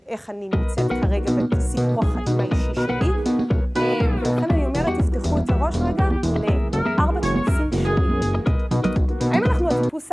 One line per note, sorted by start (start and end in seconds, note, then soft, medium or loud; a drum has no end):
0.53 0.62 B1 medium
0.53 0.72 A#4 loud
0.53 0.72 B4 loud
0.53 0.72 D#5 loud
0.53 kick loud
0.53 tambourine soft
0.53 high conga medium
0.78 0.87 B2 medium
0.78 1.12 D#3 medium
0.78 1.13 B3 medium
0.78 1.13 F#4 medium
0.78 open hi-hat loud
0.78 tambourine medium
0.90 1.00 B1 soft
0.90 1.03 A#4 medium
0.90 1.03 B4 medium
0.90 1.03 F#5 medium
0.90 tambourine medium
0.90 high conga medium
1.03 1.12 B1 loud
1.03 kick loud
1.03 tambourine soft
1.15 1.26 D#3 medium
1.15 1.26 A#3 medium
1.15 1.26 B3 medium
1.15 1.26 F#4 medium
1.15 muted clean electric guitar stroke soft
1.27 1.45 B2 medium
1.27 1.40 D#3 medium
1.27 1.40 A#3 medium
1.27 1.41 B3 medium
1.27 1.41 D#4 medium
1.27 muted clean electric guitar stroke soft
1.27 open hi-hat loud
1.27 tambourine medium
1.40 tambourine soft
1.40 high conga medium
1.52 1.61 B1 loud
1.52 1.74 D#3 medium
1.52 1.74 A#3 medium
1.52 1.75 B3 medium
1.52 1.75 F#4 medium
1.52 1.65 A#4 medium
1.52 1.65 B4 medium
1.52 1.65 C#5 medium
1.52 kick loud
1.52 tambourine soft
1.65 1.75 B2 soft
1.77 1.95 B2 loud
1.77 1.97 D#3 medium
1.77 1.97 A#3 medium
1.77 1.97 B3 medium
1.77 1.98 D#4 medium
1.77 muted clean electric guitar stroke soft
1.77 open hi-hat loud
1.77 tambourine medium
1.77 high conga medium
1.89 tambourine medium
2.02 2.20 B1 loud
2.02 2.10 G#4 medium
2.02 kick loud
2.02 tambourine soft
2.15 2.23 G#4 medium
2.15 high conga medium
2.26 2.45 B2 medium
2.26 2.73 D#3 medium
2.26 2.74 B3 medium
2.26 2.74 D#4 medium
2.26 open hi-hat loud
2.26 tambourine loud
2.39 muted clean electric guitar stroke medium
2.39 tambourine medium
2.51 2.61 B1 medium
2.51 2.70 A#4 loud
2.51 2.70 B4 loud
2.51 2.70 D#5 loud
2.51 kick loud
2.51 tambourine soft
2.51 high conga medium
2.64 2.74 B2 soft
2.76 2.86 B2 loud
2.76 2.89 D#3 medium
2.76 2.89 A#3 medium
2.76 2.89 B3 medium
2.76 2.89 D#4 medium
2.76 2.99 B4 medium
2.76 open hi-hat loud
2.76 tambourine medium
2.89 2.99 B1 soft
2.89 3.01 A#4 medium
2.89 3.01 B4 medium
2.89 3.01 F#5 medium
2.89 tambourine medium
2.89 high conga medium
3.01 3.10 B1 loud
3.01 3.16 G#4 medium
3.01 kick loud
3.01 tambourine soft
3.14 3.23 D#3 medium
3.14 3.23 A#3 medium
3.14 3.23 B3 medium
3.14 3.23 G#4 medium
3.14 muted clean electric guitar stroke soft
3.26 3.44 B2 medium
3.26 3.39 D#3 medium
3.26 3.39 A#3 medium
3.26 3.39 B3 medium
3.26 3.39 F#4 medium
3.26 muted clean electric guitar stroke soft
3.26 open hi-hat loud
3.26 tambourine medium
3.39 tambourine soft
3.39 high conga medium
3.50 3.60 B1 loud
3.50 3.63 A#4 medium
3.50 3.63 B4 medium
3.50 3.64 C#5 medium
3.50 kick loud
3.50 tambourine soft
3.64 3.73 B2 soft
3.75 3.93 B2 loud
3.75 4.48 D#3 medium
3.75 4.49 B3 medium
3.75 4.49 F#4 loud
3.75 4.25 B4 medium
3.75 muted clean electric guitar stroke soft
3.75 open hi-hat loud
3.75 tambourine medium
3.75 high conga medium
3.88 tambourine soft
4.00 4.18 B1 loud
4.00 kick loud
4.00 tambourine soft
4.13 high conga medium
4.25 4.43 B2 medium
4.25 open hi-hat loud
4.25 tambourine medium
4.38 muted clean electric guitar stroke medium
4.38 tambourine soft
4.50 4.59 E2 loud
4.50 4.69 F#4 loud
4.50 4.69 G4 medium
4.50 4.69 E5 loud
4.50 kick loud
4.50 tambourine soft
4.50 high conga loud
4.74 4.84 E1 loud
4.74 5.09 E3 medium
4.74 5.09 G3 medium
4.74 5.09 B3 medium
4.74 5.09 F#5 medium
4.74 open hi-hat loud
4.74 tambourine medium
4.87 4.97 E2 soft
4.87 4.99 F#4 medium
4.87 4.99 G4 medium
4.87 5.00 F#5 medium
4.87 tambourine soft
4.87 high conga medium
4.99 5.09 E2 loud
4.99 kick loud
4.99 tambourine soft
5.12 5.22 E3 medium
5.12 5.22 G3 medium
5.12 5.22 B3 medium
5.12 5.23 F#4 medium
5.12 muted clean electric guitar stroke soft
5.23 5.42 E1 loud
5.23 5.37 E3 medium
5.23 5.37 G3 medium
5.23 5.37 B3 medium
5.23 5.37 E4 medium
5.23 muted clean electric guitar stroke soft
5.23 open hi-hat loud
5.23 tambourine medium
5.37 tambourine soft
5.37 high conga medium
5.49 5.58 E2 loud
5.49 5.71 E3 medium
5.49 5.71 G3 medium
5.49 5.71 B3 medium
5.49 5.62 F#4 medium
5.49 5.71 F#4 medium
5.49 5.62 G4 medium
5.49 5.62 E5 medium
5.49 kick loud
5.49 tambourine soft
5.62 5.72 E1 soft
5.73 5.92 E1 loud
5.73 5.94 E3 medium
5.73 5.94 G3 medium
5.73 5.94 B3 medium
5.73 5.94 E4 medium
5.73 muted clean electric guitar stroke soft
5.73 open hi-hat loud
5.73 tambourine medium
5.73 high conga medium
5.86 tambourine medium
5.99 6.16 E2 loud
5.99 6.07 G4 medium
5.99 kick loud
5.99 tambourine soft
6.11 6.19 G4 medium
6.11 high conga loud
6.23 6.41 E1 medium
6.23 6.70 E3 medium
6.23 6.70 G#3 medium
6.23 6.70 A#3 medium
6.23 6.70 E4 medium
6.23 open hi-hat loud
6.23 tambourine medium
6.36 muted clean electric guitar stroke medium
6.36 tambourine soft
6.48 6.57 F#2 medium
6.48 6.67 G#4 loud
6.48 6.67 A#4 loud
6.48 6.67 E5 loud
6.48 kick loud
6.48 tambourine soft
6.48 high conga loud
6.61 6.71 F#1 soft
6.73 6.82 F#1 loud
6.73 6.86 E3 medium
6.73 6.86 G#3 medium
6.73 6.86 A#3 medium
6.73 6.86 E4 medium
6.73 6.95 A#4 medium
6.73 open hi-hat loud
6.73 tambourine medium
6.85 6.95 F#2 soft
6.85 6.98 G#4 medium
6.85 6.98 A#4 medium
6.85 6.98 E5 medium
6.85 tambourine soft
6.85 high conga medium
6.98 7.07 F#2 loud
6.98 kick loud
6.98 tambourine soft
7.10 7.20 E3 medium
7.10 7.20 G#3 medium
7.10 7.20 A#3 medium
7.10 7.20 G#4 medium
7.10 muted clean electric guitar stroke soft
7.22 7.40 F#1 medium
7.22 7.35 E3 medium
7.22 7.35 G#3 medium
7.22 7.35 A#3 medium
7.22 7.35 F#4 medium
7.22 7.31 C#5 medium
7.22 muted clean electric guitar stroke soft
7.22 open hi-hat loud
7.22 tambourine medium
7.35 7.43 C#5 medium
7.35 tambourine soft
7.35 high conga medium
7.47 7.57 F#2 loud
7.47 7.60 G#4 medium
7.47 7.60 A#4 medium
7.47 7.62 A#4 medium
7.47 7.60 E5 medium
7.47 kick loud
7.47 tambourine soft
7.60 7.70 F#1 soft
7.71 7.99 F#1 medium
7.71 8.45 E3 medium
7.71 8.45 G#3 medium
7.71 8.45 A#3 medium
7.71 8.45 F#4 loud
7.71 muted clean electric guitar stroke soft
7.71 open hi-hat loud
7.71 tambourine medium
7.71 high conga medium
7.85 8.35 G#4 medium
7.85 tambourine medium
7.97 8.23 F#2 loud
7.97 kick loud
7.97 tambourine soft
8.10 high conga medium
8.21 8.39 F#1 loud
8.21 open hi-hat loud
8.21 tambourine medium
8.34 muted clean electric guitar stroke medium
8.34 tambourine soft
8.46 8.56 B1 medium
8.46 8.65 A#4 loud
8.46 8.65 B4 loud
8.46 8.65 D#5 loud
8.46 kick loud
8.46 closed hi-hat soft
8.46 tambourine soft
8.46 high conga medium
8.59 closed hi-hat soft
8.71 8.80 B2 loud
8.71 9.06 D#3 medium
8.71 9.06 B3 medium
8.71 9.06 F#4 medium
8.71 open hi-hat loud
8.71 tambourine medium
8.71 low conga medium
8.84 8.94 B1 soft
8.84 8.96 A#4 medium
8.84 8.96 B4 medium
8.84 8.96 D#5 medium
8.84 closed hi-hat soft
8.84 tambourine medium
8.84 high conga medium
8.84 low conga medium
8.96 9.05 B1 loud
8.96 kick loud
8.96 closed hi-hat soft
8.96 tambourine soft
9.08 9.19 D#3 medium
9.08 9.19 A#3 medium
9.08 9.19 B3 medium
9.08 9.20 F#4 medium
9.08 muted clean electric guitar stroke soft
9.08 closed hi-hat soft
9.20 9.39 B2 loud
9.20 9.34 D#3 medium
9.20 9.34 A#3 medium
9.20 9.34 B3 medium
9.20 9.34 D#4 loud
9.20 muted clean electric guitar stroke soft
9.20 open hi-hat loud
9.20 tambourine medium
9.34 closed hi-hat soft
9.34 tambourine soft
9.34 high conga medium
9.34 low conga medium
9.45 9.55 B1 loud
9.45 9.68 D#3 medium
9.45 9.68 A#3 medium
9.45 9.68 B3 medium
9.45 9.68 F#4 medium
9.45 9.58 A#4 medium
9.45 9.58 B4 medium
9.45 9.59 D#5 loud
9.45 kick loud
9.45 closed hi-hat soft
9.58 9.68 B2 soft
9.58 closed hi-hat soft
9.70 9.88 B2 loud
9.70 9.89 D#3 medium
9.70 9.89 A#3 medium
9.70 9.89 B3 medium
9.70 9.89 D#4 medium
9.70 muted clean electric guitar stroke soft
9.70 open hi-hat loud
9.70 tambourine medium
9.70 high conga medium
9.83 closed hi-hat soft
9.83 tambourine soft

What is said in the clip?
איך אני נמצאת כרגע בסיפור החיים האישי שלי. אה, ולכן אני אומרת, תפתחו את הראש רגע לארבע טיפוסים שונים. האם אנחנו הטיפוס